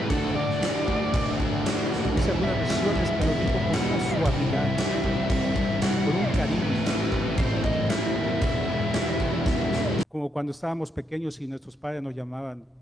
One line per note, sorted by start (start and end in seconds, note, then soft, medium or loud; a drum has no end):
0.00 2.13 A4 medium
0.09 0.33 D2 loud
0.09 0.60 D3 loud
0.09 0.38 A3 loud
0.09 0.36 D4 loud
0.09 0.34 F#4 loud
0.09 0.34 A4 loud
0.09 2.16 D5 medium
0.09 2.16 F#5 medium
0.09 2.15 D6 medium
0.09 kick loud
0.09 crash medium
0.35 0.58 D2 medium
0.35 0.62 A3 medium
0.35 0.63 D4 medium
0.35 0.64 F#4 medium
0.35 1.35 D5 loud
0.50 snare soft
0.61 0.84 D2 loud
0.61 0.89 D3 medium
0.61 0.89 A3 medium
0.61 0.87 D4 medium
0.61 snare loud
0.61 crash medium
0.65 0.86 F#4 medium
0.87 1.11 D2 medium
0.87 1.11 D3 medium
0.87 1.13 A3 medium
0.87 1.14 D4 loud
0.87 1.15 F#4 loud
0.87 kick medium
1.12 1.37 D2 loud
1.12 1.64 D3 medium
1.12 1.42 A3 medium
1.12 1.40 D4 medium
1.12 1.38 F#4 medium
1.12 kick loud
1.12 crash medium
1.39 1.62 D2 loud
1.39 1.65 A3 medium
1.39 1.66 D4 medium
1.39 1.67 F#4 medium
1.39 kick medium
1.65 1.88 D2 loud
1.65 2.16 D3 medium
1.65 1.94 A3 loud
1.65 1.92 D4 loud
1.65 1.90 F#4 loud
1.65 snare loud
1.65 crash medium
1.91 2.14 D#2 medium
1.91 2.18 A3 medium
1.91 2.17 D4 medium
1.91 2.16 F#4 medium
1.91 snare medium
2.05 floor tom loud
2.17 2.40 E1 loud
2.17 2.69 E3 loud
2.17 2.46 G#3 loud
2.17 2.44 B3 loud
2.17 2.43 E4 loud
2.17 4.23 G#4 medium
2.17 4.23 B4 medium
2.17 10.03 E5 medium
2.17 4.23 B5 medium
2.17 kick loud
2.17 crash medium
2.43 2.66 E1 loud
2.43 2.70 G#3 medium
2.43 2.71 B3 medium
2.43 2.73 E4 medium
2.43 3.20 E5 loud
2.69 2.92 E1 medium
2.69 2.98 E3 medium
2.69 2.96 G#3 medium
2.69 2.94 B3 loud
2.69 2.94 E4 medium
2.69 snare loud
2.69 crash medium
2.94 3.18 E1 loud
2.94 3.20 E3 medium
2.94 3.20 G#3 loud
2.94 3.21 B3 loud
2.94 3.23 E4 loud
2.94 kick medium
3.20 3.44 E1 loud
3.20 3.72 E3 medium
3.20 3.48 G#3 medium
3.20 3.46 B3 medium
3.20 3.45 E4 medium
3.20 3.75 E5 loud
3.20 kick loud
3.20 crash medium
3.46 3.70 E1 loud
3.46 3.73 G#3 medium
3.46 3.73 B3 medium
3.46 3.75 E4 medium
3.46 kick loud
3.72 3.96 E1 loud
3.72 4.25 E3 loud
3.72 4.01 G#3 loud
3.72 3.99 B3 loud
3.72 3.98 E4 loud
3.72 4.22 F#5 loud
3.72 snare loud
3.72 crash medium
3.98 4.23 B1 medium
3.98 4.25 G#3 medium
3.98 4.24 B3 medium
3.98 4.27 E4 medium
4.24 4.48 C2 loud
4.24 4.77 C3 loud
4.24 4.76 E3 loud
4.24 4.52 G3 loud
4.24 8.37 C4 medium
4.24 4.52 C4 loud
4.24 4.50 E4 loud
4.24 6.30 G4 medium
4.24 kick loud
4.24 crash medium
4.50 4.74 C2 medium
4.50 4.76 G3 medium
4.50 4.78 C4 medium
4.50 4.79 E4 medium
4.50 5.26 E5 loud
4.76 5.00 C2 medium
4.76 5.05 E3 medium
4.76 5.03 G3 medium
4.76 5.03 C4 medium
4.76 5.02 E4 loud
4.76 snare loud
4.76 crash medium
5.03 5.26 C2 loud
5.03 5.57 C3 medium
5.03 5.28 E3 medium
5.03 5.29 G3 medium
5.03 5.30 C4 loud
5.03 5.32 E4 loud
5.03 kick medium
5.29 5.52 C2 loud
5.29 6.07 C3 loud
5.29 5.81 E3 medium
5.29 5.57 G3 medium
5.29 5.55 C4 medium
5.29 5.54 E4 medium
5.29 5.78 E5 loud
5.29 kick loud
5.29 crash medium
5.54 5.79 C2 loud
5.54 5.82 G3 medium
5.54 5.82 C4 medium
5.54 5.84 E4 medium
5.54 kick medium
5.81 6.05 C2 loud
5.81 6.31 C3 loud
5.81 6.34 E3 loud
5.81 6.09 G3 loud
5.81 6.08 C4 loud
5.81 6.07 E4 loud
5.81 6.31 F#5 loud
5.81 snare loud
5.81 crash medium
6.07 6.31 B1 loud
6.07 6.33 G3 medium
6.07 6.32 C4 medium
6.07 6.36 E4 medium
6.33 6.56 A1 loud
6.33 6.85 A2 loud
6.33 6.84 E3 loud
6.33 6.61 A3 loud
6.33 6.60 C4 loud
6.33 6.59 E4 loud
6.33 8.39 A4 medium
6.33 kick loud
6.33 crash medium
6.59 6.83 A1 loud
6.59 6.85 A3 medium
6.59 6.86 C4 medium
6.59 6.88 E4 medium
6.59 7.35 B4 loud
6.74 snare soft
6.85 7.09 A1 loud
6.85 7.14 E3 loud
6.85 7.12 A3 medium
6.85 7.11 C4 medium
6.85 7.11 E4 loud
6.85 snare loud
6.85 crash medium
7.11 7.34 A1 loud
7.11 7.65 A2 medium
7.11 7.37 E3 medium
7.11 7.38 A3 loud
7.11 7.39 C4 loud
7.11 7.40 E4 loud
7.11 kick medium
7.37 7.60 A1 loud
7.37 8.15 A2 loud
7.37 7.90 E3 medium
7.37 7.67 A3 medium
7.37 7.65 C4 medium
7.37 7.62 C5 loud
7.37 kick loud
7.37 crash medium
7.41 7.64 E4 medium
7.64 7.87 A1 loud
7.64 7.90 A3 medium
7.64 7.91 C4 medium
7.64 7.92 E4 medium
7.64 7.88 D#5 loud
7.64 kick loud
7.89 8.13 A1 medium
7.89 8.40 A2 loud
7.89 8.41 E3 loud
7.89 8.18 A3 loud
7.89 8.17 C4 loud
7.89 8.15 E4 loud
7.89 8.41 E5 loud
7.89 snare loud
7.89 crash medium
8.16 8.39 D#2 loud
8.16 8.42 A3 medium
8.16 8.41 C4 medium
8.16 8.45 E4 medium
8.41 8.64 E1 loud
8.41 8.93 E3 loud
8.41 8.70 G#3 loud
8.41 8.69 B3 loud
8.41 8.67 E4 loud
8.41 10.03 G#4 medium
8.41 10.03 B4 medium
8.41 9.94 E5 loud
8.41 10.03 B5 medium
8.41 kick loud
8.41 crash medium
8.68 8.91 E1 loud
8.68 8.94 G#3 medium
8.68 8.95 B3 medium
8.68 8.96 E4 medium
8.93 9.16 E1 loud
8.93 9.21 E3 medium
8.93 9.21 G#3 medium
8.93 9.19 B3 medium
8.93 9.18 E4 medium
8.93 snare loud
8.93 crash medium
9.19 9.43 E1 loud
9.19 9.43 E3 medium
9.19 9.45 G#3 medium
9.19 9.46 B3 loud
9.19 9.47 E4 loud
9.19 kick medium
9.44 9.68 E1 loud
9.44 9.96 E3 medium
9.44 9.74 G#3 medium
9.44 9.72 B3 medium
9.44 9.70 E4 medium
9.44 kick loud
9.44 snare medium
9.71 9.94 E1 loud
9.71 9.98 B3 medium
9.71 9.99 E4 medium
9.71 snare medium
9.75 9.97 G#3 medium
9.97 10.03 E1 medium
9.97 10.03 E3 loud
9.97 10.03 G#3 loud
9.97 10.03 B3 loud
9.97 snare loud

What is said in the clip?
Dice algunas versiones que lo dijo con una suavidad, con un cariño, como cuando estábamos pequeños y nuestros padres nos llamaban,